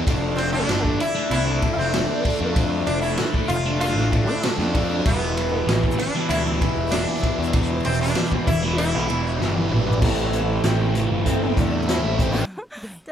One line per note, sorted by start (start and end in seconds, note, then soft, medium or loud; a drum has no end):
0.06 0.62 F1 loud
0.06 0.67 D3 medium
0.06 5.02 F3 medium
0.06 0.55 A3 medium
0.06 5.02 D4 medium
0.06 0.53 D4 loud
0.06 5.02 A4 medium
0.06 2.54 D5 medium
0.06 kick loud
0.06 ride medium
0.37 0.52 C4 medium
0.37 ride medium
0.53 0.69 A3 medium
0.53 1.01 D4 medium
0.53 0.70 D4 medium
0.68 0.96 G1 medium
0.68 0.99 D3 medium
0.68 0.86 A3 medium
0.68 0.84 D4 medium
0.68 snare loud
0.68 ride medium
0.84 1.00 A3 medium
0.84 1.01 D4 medium
0.84 kick medium
1.00 1.31 E4 loud
1.00 muted distorted electric guitar stroke soft
1.00 ride medium
1.15 1.47 A3 medium
1.15 1.45 D4 medium
1.31 1.59 C2 medium
1.31 1.75 E4 medium
1.31 ride medium
1.46 1.61 A3 medium
1.46 1.62 D4 medium
1.61 1.92 D3 medium
1.61 1.93 A3 medium
1.61 1.94 D4 medium
1.61 kick medium
1.61 ride medium
1.77 2.05 F1 medium
1.77 2.22 C4 medium
1.93 2.22 D3 medium
1.93 2.09 A3 medium
1.93 2.07 D4 medium
1.93 snare loud
1.93 ride medium
2.08 2.24 A3 medium
2.08 2.25 D4 medium
2.23 2.53 D3 medium
2.23 2.41 A3 medium
2.23 2.39 D4 medium
2.23 kick medium
2.23 ride medium
2.40 2.82 F2 medium
2.40 2.55 A3 medium
2.40 2.56 D4 medium
2.55 3.17 D3 medium
2.55 3.04 A3 medium
2.55 3.01 D4 medium
2.55 5.03 C5 medium
2.55 kick loud
2.55 ride medium
2.86 3.15 F1 medium
2.86 3.01 D4 medium
2.86 ride medium
3.02 3.18 A3 soft
3.02 3.19 D4 medium
3.02 3.46 E4 medium
3.17 3.49 D3 medium
3.17 3.35 A3 medium
3.17 3.33 D4 loud
3.17 snare loud
3.17 ride medium
3.34 3.49 A3 medium
3.34 3.50 D4 medium
3.34 kick medium
3.48 3.96 F1 medium
3.48 3.78 F4 loud
3.48 muted distorted electric guitar stroke soft
3.48 ride medium
3.66 3.98 A3 medium
3.66 3.96 D4 medium
3.80 4.27 F4 medium
3.80 ride medium
3.96 4.24 A1 medium
3.96 4.12 A3 medium
3.96 4.13 D4 medium
3.96 snare soft
4.12 4.42 D3 medium
4.12 4.44 A3 medium
4.12 4.45 D4 medium
4.12 kick medium
4.12 ride medium
4.27 4.71 D4 medium
4.43 4.74 D3 medium
4.43 4.60 A3 medium
4.43 4.57 D4 loud
4.43 snare loud
4.43 ride medium
4.58 5.00 F2 medium
4.58 4.75 A3 medium
4.58 4.76 D4 medium
4.58 snare soft
4.75 5.04 D3 medium
4.75 4.91 A3 medium
4.75 4.88 D4 medium
4.75 kick medium
4.75 ride medium
4.90 5.05 A3 medium
4.90 5.03 D4 medium
5.05 5.61 E1 loud
5.05 5.66 E2 medium
5.05 5.53 B2 loud
5.05 5.51 E3 loud
5.05 5.98 B3 medium
5.05 9.99 E4 medium
5.05 9.99 G4 medium
5.05 9.99 B4 medium
5.05 7.52 E5 medium
5.05 kick loud
5.05 ride medium
5.37 ride medium
5.52 5.67 B2 medium
5.52 5.69 E3 medium
5.67 5.95 A1 loud
5.67 5.99 E2 medium
5.67 5.84 B2 medium
5.67 5.83 E3 loud
5.67 snare loud
5.67 ride medium
5.83 5.98 B2 medium
5.83 6.00 E3 medium
5.83 kick medium
5.98 6.29 D4 medium
5.98 muted distorted electric guitar stroke soft
5.98 ride medium
6.15 6.46 B2 medium
6.15 6.44 E3 medium
6.29 6.58 D2 medium
6.29 6.91 E4 loud
6.29 ride medium
6.45 6.61 B2 medium
6.45 6.63 E3 medium
6.61 6.90 E2 medium
6.61 6.91 B2 medium
6.61 6.94 E3 medium
6.61 kick medium
6.61 ride medium
6.77 7.04 E1 medium
6.91 7.22 E2 medium
6.91 7.08 B2 medium
6.91 7.07 E3 medium
6.91 7.35 D4 medium
6.91 snare loud
6.91 ride medium
7.08 7.23 B2 medium
7.08 7.25 E3 medium
7.23 7.53 E2 medium
7.23 7.40 B2 medium
7.23 7.37 E3 medium
7.23 kick medium
7.23 ride medium
7.38 7.80 E2 medium
7.38 7.54 B2 medium
7.38 7.55 E3 medium
7.53 8.15 E2 medium
7.53 8.01 B2 loud
7.53 7.99 E3 medium
7.53 9.99 D5 medium
7.53 kick loud
7.53 ride medium
7.85 8.13 E1 medium
7.85 8.01 C4 medium
7.85 ride medium
8.00 8.16 B2 medium
8.00 8.17 E3 medium
8.00 8.44 D4 medium
8.15 8.46 E2 medium
8.15 8.32 B2 medium
8.15 8.30 E3 loud
8.15 snare loud
8.15 ride medium
8.31 8.46 B2 medium
8.31 8.46 E3 medium
8.31 kick medium
8.47 8.94 E1 loud
8.47 8.76 E4 medium
8.47 muted distorted electric guitar stroke soft
8.47 kick medium
8.47 ride medium
8.62 8.94 B2 medium
8.62 8.92 E3 medium
8.78 9.41 E4 medium
8.78 ride medium
8.93 9.08 B1 medium
8.93 9.09 B2 medium
8.93 9.09 E3 medium
8.93 snare soft
9.09 9.38 E1 medium
9.09 9.38 E2 medium
9.09 9.39 B2 medium
9.09 9.40 E3 medium
9.09 ride medium
9.39 9.69 G1 medium
9.39 9.69 E2 medium
9.39 9.56 B2 medium
9.39 9.54 E3 loud
9.39 9.67 D4 medium
9.39 snare medium
9.56 9.70 B2 soft
9.56 9.71 E3 medium
9.56 high tom medium
9.70 9.99 A1 medium
9.70 10.00 E2 medium
9.70 9.87 B2 medium
9.70 9.85 E3 medium
9.70 mid tom medium
9.86 10.01 B2 medium
9.86 10.00 E3 medium
9.86 floor tom medium
10.02 10.57 A1 loud
10.02 12.45 A2 medium
10.02 10.91 A3 medium
10.02 10.91 C4 soft
10.02 10.92 E4 medium
10.02 10.99 G4 medium
10.02 kick loud
10.02 crash loud
10.18 snare soft
10.33 10.95 E3 medium
10.33 closed hi-hat medium
10.64 11.06 A1 medium
10.64 11.26 C4 medium
10.64 snare loud
10.64 closed hi-hat medium
10.95 12.45 E3 medium
10.95 11.24 F4 medium
10.95 closed hi-hat medium
11.10 11.52 G1 medium
11.25 11.54 A3 soft
11.25 11.54 C4 soft
11.25 12.18 C4 medium
11.25 11.54 E4 medium
11.25 kick medium
11.25 closed hi-hat medium
11.57 11.99 E2 medium
11.57 12.45 A3 medium
11.57 11.89 D4 medium
11.57 kick medium
11.57 closed hi-hat medium
11.88 12.36 C4 medium
11.88 12.45 E4 medium
11.88 snare loud
11.88 closed hi-hat medium
12.03 12.45 A1 medium
12.18 12.45 C4 medium
12.18 kick medium
12.18 closed hi-hat medium
12.34 12.45 D4 medium
12.34 snare soft